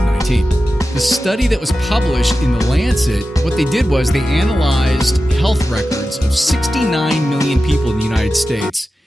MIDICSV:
0, 0, Header, 1, 5, 480
1, 0, Start_track
1, 0, Tempo, 600000
1, 1366, Time_signature, 4, 2, 24, 8
1, 6958, End_track
2, 0, Start_track
2, 0, Title_t, "Marimba"
2, 0, Program_c, 0, 12
2, 164, Note_on_c, 0, 66, 78
2, 330, Note_off_c, 0, 66, 0
2, 405, Note_on_c, 0, 68, 84
2, 488, Note_off_c, 0, 68, 0
2, 764, Note_on_c, 0, 71, 90
2, 848, Note_off_c, 0, 71, 0
2, 885, Note_on_c, 0, 73, 85
2, 1224, Note_off_c, 0, 73, 0
2, 1604, Note_on_c, 0, 71, 76
2, 1688, Note_off_c, 0, 71, 0
2, 2085, Note_on_c, 0, 66, 73
2, 2251, Note_off_c, 0, 66, 0
2, 2327, Note_on_c, 0, 68, 86
2, 2409, Note_off_c, 0, 68, 0
2, 2685, Note_on_c, 0, 71, 72
2, 2768, Note_off_c, 0, 71, 0
2, 2805, Note_on_c, 0, 68, 88
2, 2888, Note_off_c, 0, 68, 0
2, 3044, Note_on_c, 0, 66, 78
2, 3128, Note_off_c, 0, 66, 0
2, 3525, Note_on_c, 0, 68, 83
2, 3608, Note_off_c, 0, 68, 0
2, 4005, Note_on_c, 0, 66, 77
2, 4171, Note_off_c, 0, 66, 0
2, 4245, Note_on_c, 0, 68, 80
2, 4328, Note_off_c, 0, 68, 0
2, 4604, Note_on_c, 0, 71, 91
2, 4688, Note_off_c, 0, 71, 0
2, 4725, Note_on_c, 0, 73, 90
2, 5064, Note_off_c, 0, 73, 0
2, 5446, Note_on_c, 0, 70, 78
2, 5529, Note_off_c, 0, 70, 0
2, 5926, Note_on_c, 0, 66, 76
2, 6091, Note_off_c, 0, 66, 0
2, 6167, Note_on_c, 0, 68, 88
2, 6249, Note_off_c, 0, 68, 0
2, 6526, Note_on_c, 0, 70, 75
2, 6609, Note_off_c, 0, 70, 0
2, 6647, Note_on_c, 0, 68, 85
2, 6729, Note_off_c, 0, 68, 0
2, 6886, Note_on_c, 0, 66, 77
2, 6958, Note_off_c, 0, 66, 0
2, 6958, End_track
3, 0, Start_track
3, 0, Title_t, "Grand piano"
3, 0, Program_c, 1, 0
3, 0, Control_c, 1, 64, 127
3, 0, Note_on_c, 1, 51, 80
3, 0, Note_on_c, 1, 58, 73
3, 0, Note_on_c, 1, 59, 74
3, 0, Note_on_c, 1, 68, 75
3, 0, Note_on_c, 1, 70, 92
3, 1320, Note_off_c, 1, 51, 0
3, 1328, Note_off_c, 1, 58, 0
3, 1335, Note_off_c, 1, 59, 0
3, 1338, Note_on_c, 1, 51, 76
3, 1342, Note_off_c, 1, 68, 0
3, 1349, Note_off_c, 1, 70, 0
3, 1352, Note_on_c, 1, 54, 73
3, 1366, Note_on_c, 1, 59, 74
3, 1376, Control_c, 1, 64, 0
3, 1381, Note_on_c, 1, 66, 72
3, 1395, Note_on_c, 1, 71, 91
3, 1513, Control_c, 1, 64, 127
3, 2763, Note_off_c, 1, 51, 0
3, 2770, Note_off_c, 1, 54, 0
3, 2777, Note_off_c, 1, 59, 0
3, 2785, Note_off_c, 1, 66, 0
3, 2792, Note_off_c, 1, 71, 0
3, 2793, Note_on_c, 1, 51, 53
3, 2800, Note_on_c, 1, 54, 45
3, 2807, Note_on_c, 1, 59, 47
3, 2814, Note_on_c, 1, 66, 47
3, 2822, Note_on_c, 1, 71, 54
3, 3259, Note_on_c, 1, 49, 78
3, 3273, Note_on_c, 1, 52, 70
3, 3280, Note_off_c, 1, 51, 0
3, 3283, Note_off_c, 1, 54, 0
3, 3287, Note_off_c, 1, 59, 0
3, 3287, Note_on_c, 1, 56, 74
3, 3290, Note_off_c, 1, 66, 0
3, 3294, Note_off_c, 1, 71, 0
3, 3296, Control_c, 1, 64, 0
3, 3302, Note_on_c, 1, 64, 73
3, 3315, Note_on_c, 1, 68, 85
3, 3459, Control_c, 1, 64, 127
3, 5160, Note_off_c, 1, 49, 0
3, 5168, Note_off_c, 1, 52, 0
3, 5175, Note_off_c, 1, 56, 0
3, 5178, Note_on_c, 1, 51, 83
3, 5182, Note_off_c, 1, 64, 0
3, 5189, Note_off_c, 1, 68, 0
3, 5193, Note_on_c, 1, 54, 76
3, 5207, Note_on_c, 1, 58, 76
3, 5215, Control_c, 1, 64, 0
3, 5221, Note_on_c, 1, 66, 73
3, 5235, Note_on_c, 1, 70, 89
3, 5375, Control_c, 1, 64, 127
3, 6840, Note_off_c, 1, 51, 0
3, 6847, Note_off_c, 1, 54, 0
3, 6855, Note_off_c, 1, 58, 0
3, 6862, Note_off_c, 1, 66, 0
3, 6869, Note_off_c, 1, 70, 0
3, 6871, Note_on_c, 1, 51, 50
3, 6878, Note_on_c, 1, 54, 47
3, 6886, Note_on_c, 1, 58, 46
3, 6892, Note_on_c, 1, 66, 49
3, 6900, Note_on_c, 1, 70, 57
3, 6958, Note_off_c, 1, 51, 0
3, 6958, Note_off_c, 1, 54, 0
3, 6958, Note_off_c, 1, 58, 0
3, 6958, Note_off_c, 1, 66, 0
3, 6958, Note_off_c, 1, 70, 0
3, 6958, End_track
4, 0, Start_track
4, 0, Title_t, "Analog synth bass"
4, 0, Program_c, 2, 38
4, 0, Note_on_c, 2, 32, 91
4, 117, Note_off_c, 2, 32, 0
4, 166, Note_on_c, 2, 30, 101
4, 374, Note_off_c, 2, 30, 0
4, 406, Note_on_c, 2, 32, 104
4, 613, Note_off_c, 2, 32, 0
4, 1126, Note_on_c, 2, 32, 93
4, 1230, Note_off_c, 2, 32, 0
4, 1366, Note_on_c, 2, 35, 110
4, 1677, Note_off_c, 2, 35, 0
4, 1726, Note_on_c, 2, 34, 86
4, 2037, Note_off_c, 2, 34, 0
4, 2087, Note_on_c, 2, 35, 94
4, 2294, Note_off_c, 2, 35, 0
4, 2325, Note_on_c, 2, 35, 97
4, 2533, Note_off_c, 2, 35, 0
4, 3045, Note_on_c, 2, 35, 91
4, 3253, Note_off_c, 2, 35, 0
4, 3286, Note_on_c, 2, 37, 108
4, 3597, Note_off_c, 2, 37, 0
4, 3647, Note_on_c, 2, 37, 93
4, 3958, Note_off_c, 2, 37, 0
4, 4007, Note_on_c, 2, 35, 87
4, 4214, Note_off_c, 2, 35, 0
4, 4246, Note_on_c, 2, 37, 110
4, 4453, Note_off_c, 2, 37, 0
4, 4966, Note_on_c, 2, 37, 87
4, 5070, Note_off_c, 2, 37, 0
4, 6958, End_track
5, 0, Start_track
5, 0, Title_t, "Drums"
5, 161, Note_on_c, 9, 37, 93
5, 165, Note_on_c, 9, 38, 114
5, 166, Note_on_c, 9, 42, 77
5, 241, Note_off_c, 9, 37, 0
5, 245, Note_off_c, 9, 38, 0
5, 246, Note_off_c, 9, 42, 0
5, 286, Note_on_c, 9, 36, 97
5, 366, Note_off_c, 9, 36, 0
5, 406, Note_on_c, 9, 36, 95
5, 407, Note_on_c, 9, 42, 86
5, 486, Note_off_c, 9, 36, 0
5, 487, Note_off_c, 9, 42, 0
5, 529, Note_on_c, 9, 42, 54
5, 609, Note_off_c, 9, 42, 0
5, 642, Note_on_c, 9, 37, 95
5, 645, Note_on_c, 9, 42, 85
5, 646, Note_on_c, 9, 38, 118
5, 648, Note_on_c, 9, 36, 93
5, 722, Note_off_c, 9, 37, 0
5, 725, Note_off_c, 9, 42, 0
5, 726, Note_off_c, 9, 38, 0
5, 728, Note_off_c, 9, 36, 0
5, 766, Note_on_c, 9, 37, 91
5, 846, Note_off_c, 9, 37, 0
5, 885, Note_on_c, 9, 42, 63
5, 887, Note_on_c, 9, 38, 68
5, 965, Note_off_c, 9, 42, 0
5, 967, Note_off_c, 9, 38, 0
5, 1007, Note_on_c, 9, 42, 54
5, 1087, Note_off_c, 9, 42, 0
5, 1129, Note_on_c, 9, 42, 75
5, 1209, Note_off_c, 9, 42, 0
5, 1366, Note_on_c, 9, 36, 115
5, 1366, Note_on_c, 9, 42, 74
5, 1446, Note_off_c, 9, 36, 0
5, 1446, Note_off_c, 9, 42, 0
5, 1609, Note_on_c, 9, 42, 60
5, 1689, Note_off_c, 9, 42, 0
5, 1843, Note_on_c, 9, 37, 96
5, 1846, Note_on_c, 9, 42, 80
5, 1847, Note_on_c, 9, 38, 125
5, 1923, Note_off_c, 9, 37, 0
5, 1926, Note_off_c, 9, 42, 0
5, 1927, Note_off_c, 9, 38, 0
5, 2081, Note_on_c, 9, 37, 90
5, 2085, Note_on_c, 9, 38, 118
5, 2086, Note_on_c, 9, 42, 79
5, 2161, Note_off_c, 9, 37, 0
5, 2165, Note_off_c, 9, 38, 0
5, 2166, Note_off_c, 9, 42, 0
5, 2205, Note_on_c, 9, 36, 97
5, 2285, Note_off_c, 9, 36, 0
5, 2326, Note_on_c, 9, 36, 93
5, 2326, Note_on_c, 9, 42, 89
5, 2406, Note_off_c, 9, 36, 0
5, 2406, Note_off_c, 9, 42, 0
5, 2448, Note_on_c, 9, 42, 53
5, 2528, Note_off_c, 9, 42, 0
5, 2565, Note_on_c, 9, 42, 83
5, 2645, Note_off_c, 9, 42, 0
5, 2686, Note_on_c, 9, 36, 90
5, 2686, Note_on_c, 9, 37, 88
5, 2766, Note_off_c, 9, 36, 0
5, 2766, Note_off_c, 9, 37, 0
5, 2805, Note_on_c, 9, 42, 66
5, 2885, Note_off_c, 9, 42, 0
5, 2927, Note_on_c, 9, 42, 55
5, 3007, Note_off_c, 9, 42, 0
5, 3046, Note_on_c, 9, 36, 94
5, 3049, Note_on_c, 9, 42, 76
5, 3126, Note_off_c, 9, 36, 0
5, 3129, Note_off_c, 9, 42, 0
5, 3286, Note_on_c, 9, 36, 110
5, 3287, Note_on_c, 9, 42, 74
5, 3366, Note_off_c, 9, 36, 0
5, 3367, Note_off_c, 9, 42, 0
5, 3407, Note_on_c, 9, 42, 55
5, 3487, Note_off_c, 9, 42, 0
5, 3529, Note_on_c, 9, 42, 63
5, 3609, Note_off_c, 9, 42, 0
5, 3767, Note_on_c, 9, 42, 84
5, 3847, Note_off_c, 9, 42, 0
5, 3886, Note_on_c, 9, 42, 57
5, 3966, Note_off_c, 9, 42, 0
5, 4001, Note_on_c, 9, 37, 93
5, 4005, Note_on_c, 9, 38, 113
5, 4006, Note_on_c, 9, 42, 78
5, 4081, Note_off_c, 9, 37, 0
5, 4085, Note_off_c, 9, 38, 0
5, 4086, Note_off_c, 9, 42, 0
5, 4125, Note_on_c, 9, 36, 100
5, 4205, Note_off_c, 9, 36, 0
5, 4246, Note_on_c, 9, 36, 97
5, 4247, Note_on_c, 9, 42, 89
5, 4326, Note_off_c, 9, 36, 0
5, 4327, Note_off_c, 9, 42, 0
5, 4369, Note_on_c, 9, 42, 52
5, 4449, Note_off_c, 9, 42, 0
5, 4482, Note_on_c, 9, 37, 97
5, 4486, Note_on_c, 9, 42, 81
5, 4487, Note_on_c, 9, 38, 118
5, 4488, Note_on_c, 9, 36, 95
5, 4562, Note_off_c, 9, 37, 0
5, 4566, Note_off_c, 9, 42, 0
5, 4567, Note_off_c, 9, 38, 0
5, 4568, Note_off_c, 9, 36, 0
5, 4606, Note_on_c, 9, 37, 90
5, 4686, Note_off_c, 9, 37, 0
5, 4726, Note_on_c, 9, 42, 65
5, 4728, Note_on_c, 9, 38, 65
5, 4806, Note_off_c, 9, 42, 0
5, 4808, Note_off_c, 9, 38, 0
5, 4848, Note_on_c, 9, 42, 53
5, 4928, Note_off_c, 9, 42, 0
5, 4969, Note_on_c, 9, 42, 76
5, 5049, Note_off_c, 9, 42, 0
5, 5206, Note_on_c, 9, 36, 109
5, 5207, Note_on_c, 9, 42, 77
5, 5286, Note_off_c, 9, 36, 0
5, 5287, Note_off_c, 9, 42, 0
5, 5327, Note_on_c, 9, 42, 57
5, 5407, Note_off_c, 9, 42, 0
5, 5449, Note_on_c, 9, 42, 64
5, 5529, Note_off_c, 9, 42, 0
5, 5684, Note_on_c, 9, 37, 100
5, 5687, Note_on_c, 9, 42, 80
5, 5688, Note_on_c, 9, 38, 120
5, 5764, Note_off_c, 9, 37, 0
5, 5767, Note_off_c, 9, 42, 0
5, 5768, Note_off_c, 9, 38, 0
5, 5921, Note_on_c, 9, 37, 95
5, 5925, Note_on_c, 9, 38, 117
5, 5927, Note_on_c, 9, 42, 77
5, 6001, Note_off_c, 9, 37, 0
5, 6005, Note_off_c, 9, 38, 0
5, 6007, Note_off_c, 9, 42, 0
5, 6046, Note_on_c, 9, 36, 98
5, 6126, Note_off_c, 9, 36, 0
5, 6166, Note_on_c, 9, 36, 92
5, 6168, Note_on_c, 9, 42, 90
5, 6246, Note_off_c, 9, 36, 0
5, 6248, Note_off_c, 9, 42, 0
5, 6290, Note_on_c, 9, 42, 54
5, 6370, Note_off_c, 9, 42, 0
5, 6406, Note_on_c, 9, 42, 81
5, 6486, Note_off_c, 9, 42, 0
5, 6526, Note_on_c, 9, 36, 92
5, 6526, Note_on_c, 9, 37, 93
5, 6606, Note_off_c, 9, 36, 0
5, 6606, Note_off_c, 9, 37, 0
5, 6645, Note_on_c, 9, 42, 67
5, 6725, Note_off_c, 9, 42, 0
5, 6768, Note_on_c, 9, 42, 54
5, 6848, Note_off_c, 9, 42, 0
5, 6889, Note_on_c, 9, 42, 75
5, 6958, Note_off_c, 9, 42, 0
5, 6958, End_track
0, 0, End_of_file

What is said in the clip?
19. The study that was published in the Lancet, what they did was they analyzed health records of 69 million people in the United States,